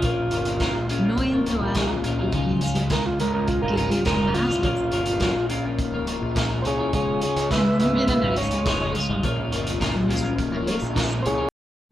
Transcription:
<<
  \new Staff \with { instrumentName = "Transistor combo organ" } { \time 4/4 \key bes \minor \tempo 4 = 104 f'4. r2 r8 | r4 bes'16 f'16 bes'16 bes'16 f'16 bes'16 <a' bes'>16 f'16 bes'8 f'8~ | f'4. r2 <aes' c'' des''>8 | <aes' des''>8 <aes' des''>8 <ces'' fes''>8 <ces'' fes''>8 <ces'' fes''>8 des''4 r8 |
r2. r8 <aes' c'' des''>8 | }
  \new Staff \with { instrumentName = "Clean electric guitar" } { \time 4/4 \key bes \minor <bes, f bes des' f' bes'>8 <bes des' f' bes'>8 <bes, f bes des' f' bes'>8 <bes des' f' bes'>16 <bes des' f' bes'>8 <bes des' f' bes'>16 <bes des' f' bes'>8 <bes, f bes des' f' bes'>16 <bes des' f' bes'>16 <bes des' f' bes'>16 <bes des' f' bes'>16 | <des, aes, des aes f'>8 <aes, des aes f'>8 <des, aes, des aes f'>8 <aes, des aes f'>16 <des aes f'>8 <des aes f'>16 <aes, des aes f'>8 <des, aes, des aes f'>16 <des aes f'>16 <aes, des aes f'>16 <des aes f'>16 | <bes, f bes des' f' bes'>8 <bes des' f' bes'>8 <bes, f bes des' f' bes'>8 <bes des' f' bes'>16 <bes des' f' bes'>8 <bes des' f' bes'>16 <bes des' f' bes'>8 <bes, f bes des' f' bes'>16 <bes des' f' bes'>16 <bes des' f' bes'>16 <bes des' f' bes'>16 | <des, aes, des aes f'>8 <aes, des aes f'>8 <des, aes, des aes f'>8 <aes, des aes f'>16 <des aes f'>8 <des aes f'>16 <aes, des aes f'>8 <des, aes, des aes f'>16 <des aes f'>16 <aes, des aes f'>16 <des aes f'>16 |
<bes, f bes des' f' bes'>8 <bes des' f' bes'>8 <bes, f bes des' f' bes'>8 <bes des' f' bes'>16 <bes des' f' bes'>8 <bes des' f' bes'>16 <bes des' f' bes'>8 <bes, f bes des' f' bes'>16 <bes des' f' bes'>16 <bes des' f' bes'>16 <bes des' f' bes'>16 | }
  \new Staff \with { instrumentName = "Synth drone" } { \clef bass \time 4/4 \key bes \minor des,1~ | des,1~ | des,1 | des,1~ |
des,1 | }
  \new Staff \with { instrumentName = "Picked electric bass" } { \clef bass \time 4/4 \key bes \minor bes,,8 g,,8. bes,,8. des,,8. bes,,8. bes,,8 | des,,8 r16 des,8. des,8 r16 aes,,8 r16 f,,8 r16 c,16 | bes,,8 g,,8. bes,,8. des,,8. bes,,8. c,8 | des,,8 r16 des,8. des,8 r16 aes,,8 r16 f,,8 r16 aes,,16 |
bes,,8 g,,8. bes,,8. des,,8. bes,,8. c,8 | }
  \new DrumStaff \with { instrumentName = "Drums" } \drummode { \time 4/4 <hh bd>8 hh16 hh16 <hh bd sn>8 hh8 <hh bd>8 hh8 <hh bd sn>8 hh8 | <hh bd>8 hh16 hh16 <hh bd sn>8 hh8 <hh bd>8 hh16 hh16 <hh bd sn>8 hh8 | <hh bd>8 hh16 hh16 <hh bd sn>8 hh8 <hh bd>8 hh8 <hh bd sn>8 hh8 | <hh bd>8 hh16 hh16 <hh bd sn>8 hh8 <hh bd>8 hh16 hh16 <hh bd sn>8 hh8 |
<hh bd>8 hh16 hh16 <hh bd sn>8 hh8 <hh bd>8 hh8 <hh bd sn>8 hh8 | }
>>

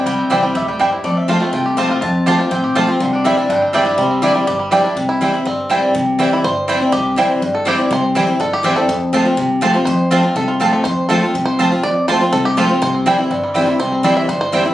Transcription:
<<
  \new Staff \with { instrumentName = "Mandolin" } { \time 4/4 \key c \major \tempo 4 = 245 g''4 g''4 e''8 g''4 r8 | d''8 e''8 f''4 g''4 f''8 f''8 | a''4 g''4 g''4 f''8. r16 | c''8 d''8 e''4 g''4 e''4 |
c''2.~ c''8 r8 | r1 | r1 | r1 |
r1 | r1 | r1 | r1 |
r1 | r1 | r1 | }
  \new Staff \with { instrumentName = "Mandolin" } { \time 4/4 \key c \major r4 <c' e' c'' g''>8 r4. <c' e' c'' g''>8 r8 | r4 <c' f' c'' a''>8 r4. <c' f' c'' a''>8 r8 | r4 <c' f' c'' a''>8 r4. <c' f' c'' a''>8 r8 | r4 <c' e' d'' g''>8 r4. <c' e' d'' g''>8 r8 |
r4 <c' e' d'' g''>8 r4. <c' e' d'' g''>8 r8 | r4 <c' e' c'' g''>8 r4. <c' e' c'' g''>8 r8 | r4 <c' e' c'' g''>8 r4. <c' e' c'' g''>8 r8 | r4 <c' e' c'' g''>8 r4. <c' e' c'' g''>8 r8 |
r4 <c' e' c'' g''>8 r4. <c' e' c'' g''>8 r8 | r4 <c' f' c'' a''>8 r4. <c' f' c'' a''>8 r8 | r4 <c' f' c'' a''>8 r4. <c' f' c'' a''>8 r8 | r4 <c' f' c'' a''>8 r4. <c' f' c'' a''>8 r8 |
r4 <c' f' c'' a''>8 r4. <c' f' c'' a''>8 r8 | r4 <c' e' c'' g''>8 r4. <c' e' c'' g''>8 r8 | r4 <c' e' c'' g''>8 r4. <c' e' c'' g''>8 r8 | }
  \new Staff \with { instrumentName = "Five-string banjo" } { \time 4/4 \key c \major << { r1 | r1 | r1 | r1 |
r1 | r8 e'4. c'4 r4 | r4. e'8 c''2 | g'4 r4. a'8 g'4 |
c''8 r4. a'8 g'4 a'8~ | a'8 r2. r8 | c''2 a'8 f'8 r8 a'8 | c''4 a'4 r8 c''4. |
d''4 c''4 a'8 g'8 f'4 | c''8 r2. r8 | c''4 d''8 e''8 c''8 c''4 r8 | } \\ { <g e' g'>8 c'8 g'8 g8 g'8 g8 g'8 e'8 | a4 f'8 a8 f'8 g'8 c'8 f'8 | f'4 g'8 f'8 c'8 g'8 f'8 c'8 | d8 d'8 g8 c'8 d'8 c'8 g8 g'8 |
g8 c'8 g'8 g8 g'8 g8 g'8 d'8 | r1 | r1 | r1 |
r1 | r1 | r1 | r1 |
r1 | r8 c'8 e8 e'8 c'8 g8 c'8 e'8~ | e'8 c'4. r4 c'8 e'8 | } >> }
  \new Staff \with { instrumentName = "Steel-string acoustic guitar" } { \time 4/4 \key c \major << { r4 <e g c' e'>8 <c' e'>8 r2 | r4 <f a c' f'>8 <c' f'>8 r4 <f a c' f'>4 | r4 <f a c' f'>8 <c' f'>8 r4 <f a c' f'>8 <c' f'>8 | r4 <e g d' e'>8 <d' e'>8 r4 <e g d' e'>8 <d' e'>8 |
r4 <e g d' e'>8 <d' e'>8 r4 <e g d' e'>8 <d' e'>8 | r4 <e g c' e'>8 <c' e'>8 r4 <e g c' e'>4 | r4 <e g c' e'>4 r4 <e g c' e'>8 <c' e'>8 | r4 <e g c' e'>4 r4 <e g c' e'>8 <c' e'>8 |
r4 <e g c' e'>8 <c' e'>8 r4 <e g c' e'>8 <c' e'>8 | r4 <f a c' f'>8 <c' f'>8 r4 <f a c' f'>8 <c' f'>8 | r4 <f a c' f'>8 <c' f'>8 r4 <f a c' f'>4 | r4 <f a c' f'>8 <c' f'>8 r4 <f a c' f'>8 <c' f'>8 |
r4 <f a c' f'>8 <c' f'>8 r4 <f a c' f'>8 <c' f'>8 | r4 <e g c' e'>8 <c' e'>8 r4 <e g c' e'>8 <c' e'>8 | r4 <e g c' e'>4 r4 <e g c' e'>8 <c' e'>8 | } \\ { c2 a,4 g,4 | f,2 c2 | f,2 c2 | c2 g,2 |
c2 g,2 | c2 g,2 | c2 g,2 | c2 g,2 |
c2 g,2 | f,2 c2 | f,2 c2 | f,2 c2 |
f,2 c2 | c2 g,2 | c2 g,2 | } >> }
  \new Staff \with { instrumentName = "Upright bass" } { \clef bass \time 4/4 \key c \major c,4 c,4 d,4 e,4 | f,2 c,2 | f,2 a,,4 b,,4 | c,2 g,,2 |
c,2 g,,2 | c,2 g,,2 | c,2 g,,2 | c,2 g,,2 |
c,2 g,,2 | f,2 c,2 | f,2 c,2 | f,2 c,2 |
f,2 c,2 | c,2 g,,2 | c,2 g,,2 | }
>>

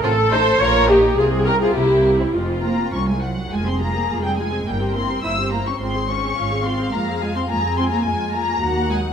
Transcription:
<<
  \new Staff \with { instrumentName = "Violin section" } { \time 2/4 \key f \minor \tempo 4 = 105 c'8 ees'8 f'8 bes8 | c'8 des'16 c'16 bes8. g16 | aes8 bes''8 des'''16 aes''16 ges''8 | aes''16 c'''16 bes''8. g''16 aes''8 |
g''8 c'''8 e'''8 bes''16 des'''16 | c'''8 des'''4 c'''8 | bes''8 aes''16 c'''16 bes''8 c'''16 bes''16 | \key ees \minor aes''8 bes''4 aes''8 | }
  \new Staff \with { instrumentName = "Violin section" } { \time 2/4 \key f \minor f'8 a'8 bes'8 ees'8 | f'8 g'16 f'16 e'8. c'16 | c'4. r8 | aes'2 |
bes'4 c''4 | c''4 f''4~ | f''4 aes''4~ | \key ees \minor aes''4 ges''4 | }
  \new Staff \with { instrumentName = "Viola section" } { \time 2/4 \key f \minor << { a'8 c''8 des''8 g'8 | aes'8 bes'16 aes'16 g'8. e'16 | f'4. r8 | f'16 aes'16 f'16 aes'16 f'16 aes'16 f'16 aes'16 |
e'16 g'16 e'16 g'16 e'16 g'16 e'16 g'16 | f'16 aes'16 f'16 aes'16 f'16 aes'16 f'16 aes'16 | f'16 aes'16 f'16 aes'16 f'16 aes'16 f'16 aes'16 | \key ees \minor f'4 ges'8 ees'8 | } \\ { r2 | r2 | r2 | aes16 c'16 aes16 c'16 aes16 c'16 aes16 c'16 |
bes16 c'16 bes16 c'16 bes16 c'16 bes16 c'16 | aes16 c'16 aes16 c'16 aes16 c'16 aes16 c'16 | aes16 c'16 aes16 c'16 aes16 c'16 aes16 c'16 | aes4 ges4 | } >> }
  \new Staff \with { instrumentName = "Cello section" } { \time 2/4 \key f \minor << { r2 | r2 | r8 bes8 des'16 aes16 ges8 | aes16 c'16 bes8. g16 aes8 |
g8 c'8 e'8 bes16 des'16 | c'8 des'4 c'8 | bes8 aes16 c'16 bes8 c'16 bes16 | \key ees \minor aes8 bes4 aes8 | } \\ { a,4 bes,4 | c4 c4 | f,8 r8 c,4 | r2 |
r2 | r2 | r2 | r2 | } >> }
  \new Staff \with { instrumentName = "Double bass section" } { \clef bass \time 2/4 \key f \minor a,,4 bes,,4 | c,4 c,4 | f,,4 c,4 | f,,4 f,,4 |
g,,4 g,,4 | aes,,4 aes,,4 | f,4 f,4 | \key ees \minor f,4 ees,4 | }
>>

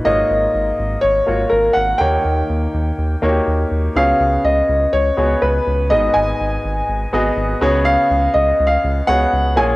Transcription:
<<
  \new Staff \with { instrumentName = "Grand piano" } { \time 4/4 \key cis \mixolydian \tempo 4 = 123 dis''2 cis''4 ais'8 fis''8 | g''2. r4 | eis''4 dis''4 cis''4 b'4 | dis''8 gis''2. r8 |
eis''4 \tuplet 3/2 { dis''4 eis''8~ } eis''8 fis''4 gis''8 | }
  \new Staff \with { instrumentName = "Grand piano" } { \time 4/4 \key cis \mixolydian <ais eis' fis' cis''>2 r8 <ais eis' fis' cis''>4. | <ais dis' g' cis''>2 r8 <ais dis' fis' g' cis''>4. | <b eis' fis' gis' cis''>2 r8 <b fis' gis' cis''>4. | <b fis' gis' dis''>2 r8 <b fis' gis' dis''>4 <b fis' gis' cis''>8~ |
<b fis' gis' cis''>4. r4 <b fis' gis' cis''>4 <ais eis' gis' cis''>8 | }
  \new Staff \with { instrumentName = "Grand piano" } { \clef bass \time 4/4 \key cis \mixolydian gis,4. r2 r8 | dis4. r2 r8 | cis4. r2 r8 | gis,4. r2 cis8~ |
cis4 r2 r8 ais,8 | }
  \new Staff \with { instrumentName = "Analog synth bass" } { \clef bass \time 4/4 \key cis \mixolydian gis,,8 gis,,8 gis,,8 gis,,8 gis,,8 gis,,8 gis,,8 gis,,8 | dis,8 dis,8 dis,8 dis,8 dis,8 dis,8 dis,8 dis,8 | cis,8 cis,8 cis,8 cis,8 cis,8 cis,8 cis,8 cis,8 | gis,,8 gis,,8 gis,,8 gis,,8 gis,,8 gis,,8 gis,,8 cis,8~ |
cis,8 cis,8 cis,8 cis,8 cis,8 cis,8 cis,8 ais,,8 | }
>>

